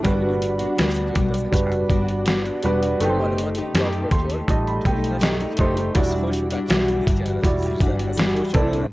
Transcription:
<<
  \new Staff \with { instrumentName = "Upright piano" } { \time 4/4 \key e \minor \tempo 4 = 81 << { r1 | r4. c'''8 a''16 b''16 g''8 dis''8 dis''8 | r1 | } \\ { <g d' fis' b'>4. r8 <g d' fis' b'>4 r8 <g d' fis' b'>8 | <a dis' b' c'' g''>4. r8 <g a dis' dis''>4 r8 <a dis' g' c''>8 | <g e' fis' d''>4. r8 <g e' fis' d''>4 r8 <c' e' a' d''>8 | } >> }
  \new Staff \with { instrumentName = "Steel-string acoustic guitar" } { \time 4/4 \key e \minor <g b d' fis'>16 <b d' fis'>8 <b d' fis'>16 <g b d' fis'>8 <g b d' fis'>4 <g b d' fis'>8 <g b d' fis'>16 <b d' fis'>16 <g b d' fis'>16 <b d' fis'>16 | <fis a dis' g'>16 <a dis' g'>8 <a dis' g'>16 <a dis' g'>8 <a dis' g'>4 <a dis' g'>8 <fis a dis' g'>16 <a dis' g'>16 <fis a dis' g'>16 <a dis' g'>16 | <e g d' fis'>16 <g d' fis'>8 <g d' fis'>16 <e g d' fis'>8 <e g d' fis'>4 <e g d' fis'>16 <g d' fis'>16 <e g d' fis'>8 <c a d' e'>16 <a d' e'>16 | }
  \new Staff \with { instrumentName = "Picked electric bass" } { \clef bass \time 4/4 \key e \minor g,,4 d,8 b,,8 fis,,8 g,,4 e,,8 | fis,,4 fis,8 dis,8 a,,8 b,,4 fis,,8 | e,,4 b,,8 g,,8 e,,8 g,,4 c,8 | }
  \new DrumStaff \with { instrumentName = "Drums" } \drummode { \time 4/4 <hh bd>8 hh16 hh16 <hh sn>16 hh16 <hh bd>16 hh16 <hh bd>16 hh16 <hh bd>16 hh16 <hh sn>16 hh16 hh16 hh16 | hh8 hh16 hh16 <hh sn>16 hh16 <hh bd>16 hh16 <hh bd>16 hh16 <hh bd>16 hh16 <hh sn>16 hh16 <hh bd>16 hh16 | <hh bd>8 hh16 hh16 <hh sn>16 hh16 <hh bd>16 hh16 <hh bd>16 hh16 <hh bd>16 hh16 <hh sn>16 hh16 <hh bd>16 hh16 | }
>>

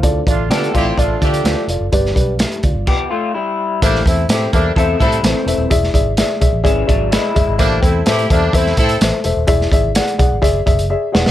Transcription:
<<
  \new Staff \with { instrumentName = "Upright piano" } { \time 4/4 \key d \dorian \tempo 4 = 127 <e' f' a' c'' d''>8 <f' a' d''>8 <f' a' d''>8 <f' a' d''>8 <f' a' d''>8 <f' a' d''>8 <f' a' d''>8 <f' a' d''>8 | <g' b' d''>8 <g' b' d''>8 <g' e''>8 <f' d''>4 r4. | \key a \phrygian <a' c'' e''>8 <a' c'' e''>8 <a' c'' e''>8 <a' c'' e''>8 <a' c'' e''>8 <a' c'' e''>8 <a' c'' e''>8 <a' c'' e''>8 | <gis' d'' e''>8 <gis' d'' e''>8 <gis' d'' e''>8 <gis' d'' e''>8 <gis' d'' e''>8 <gis' d'' e''>8 <gis' d'' e''>8 <gis' d'' e''>8 |
<a' c'' e''>8 <a' c'' g''>8 <a' c'' e''>8 <a' c'' e''>8 <a' c'' e''>8 <a' c'' e''>8 <a' c'' e''>8 <a' c'' e''>8 | <gis' d'' e''>8 <gis' d'' e''>8 <gis' d'' fis''>8 <gis' d'' fis''>8 <gis' d'' e''>8 <gis' d'' e''>8 <gis' d'' e''>8 <gis' d'' fis''>8 | }
  \new Staff \with { instrumentName = "Upright piano" } { \clef bass \time 4/4 \key d \dorian d4. r2 r8 | g,4. r2 r8 | \key a \phrygian a,4. r2 r8 | e4. r2 r8 |
a,4. r2 r8 | e4. r2 r8 | }
  \new Staff \with { instrumentName = "Horn section" } { \time 4/4 \key d \dorian r8 <a d' f'>8 <d' f' a'>8 <c' e' g'>8 <a d' f'>8 <a d' g'>4 r8 | r1 | \key a \phrygian <g bes d'>8 <a c' e'>8 <c' e' g'>8 <g bes d'>8 <a c' e'>8 <c' e' a'>8 r4 | r1 |
<g bes d'>8 <a c' e'>8 <c' e' g'>8 <g bes d'>8 <a c' e'>8 <c' e' a'>8 r4 | r1 | }
  \new Staff \with { instrumentName = "Clean electric guitar" } { \time 4/4 \key d \dorian r4 <b g'>8 <a f'>8 <f d'>4. r8 | r2 <b g'>8 <a f'>8 <g e'>4 | \key a \phrygian r2 <c' a'>8 <g e'>8 <e c'>4 | r2 <e cis'>8 <fis d'>8 <gis e'>4 |
r1 | r1 | }
  \new Staff \with { instrumentName = "Fingered electric bass" } { \clef bass \time 4/4 \key d \dorian d,8 a,,8 d8 a,,8 a,,8 d8 d,16 r16 f,,16 fis,,16 | g,,8 b,,8. r16 d,16 g,,16 r2 | \key a \phrygian a,,8 e,8 a,8 e,8 e,8 a,8 a,,16 r16 e,,16 ees,,16 | e,,8 gis,,8. r16 b,,16 a,,16 gis,,8 gis,,8. r16 fis,,16 gis,,16 |
a,,8 e,8 a,8 e,8 e,8 a,8 a,,16 r16 e,,16 ees,,16 | e,,8 gis,,8. r16 b,,16 gis,,16 fis,,8 fis,,8. r16 e,,16 r16 | }
  \new DrumStaff \with { instrumentName = "Drums" } \drummode { \time 4/4 <hh bd>8 <hh bd>8 <hh sn>16 hh16 <hh bd>8 <hh bd>8 <hh bd>16 hh16 <hh sn>8 hh8 | <hh bd>16 sn16 <hh bd>8 <hh sn>16 hh16 <hh bd>8 <cymc bd>4 r4 | <hh bd>16 sn16 <hh bd>8 <hh sn>8 <hh bd>8 <hh bd>8 <hh bd>16 hh16 <hh sn>8 hh8 | <hh bd>16 sn16 <hh bd>8 <hh sn>8 <hh bd>8 <hh bd>8 <hh bd>8 <hh sn>8 <hh bd>8 |
<hh bd>8 <hh bd>8 <hh sn>16 hh16 <hh bd>8 <hh bd>16 sn16 <hh bd>16 hh16 <hh sn>8 hh8 | <hh bd>16 sn16 <hh bd>8 <hh sn>16 hh16 <hh bd>8 <hh bd>8 <hh bd>16 hh16 r8 sn16 sn16 | }
>>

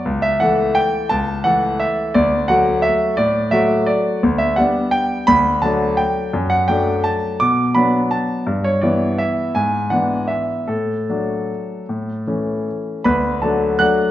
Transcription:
<<
  \new Staff \with { instrumentName = "Grand piano" } { \time 3/4 \key d \major \tempo 4 = 168 r8 e''8 fis''4 g''4 | a''4 fis''4 e''4 | d''4 fis''4 e''4 | d''4 e''4 d''4 |
r8 e''8 fis''4 g''4 | b''4 a''4 g''4 | r8 fis''8 g''4 a''4 | d'''4 b''4 a''4 |
r8 cis''8 d''4 e''4 | gis''4 fis''4 e''4 | a'2.~ | a'2 r4 |
<b' b''>4 <a' a''>4 <fis'' fis'''>4 | }
  \new Staff \with { instrumentName = "Grand piano" } { \time 3/4 \key d \major cis,4 <e a a'>2 | cis,4 <e a a'>2 | d,4 <fis a fis'>2 | a,4 <fis a fis'>2 |
d,4 <g b d'>2 | d,4 <fis a d'>2 | fis,4 <fis a d'>2 | b,4 <fis b d'>2 |
g,4 <e b e'>2 | gis,4 <e b d'>2 | a,4 <fis a d'>2 | a,4 <e a cis'>2 |
d,4 <fis a d'>4 <fis a d'>4 | }
>>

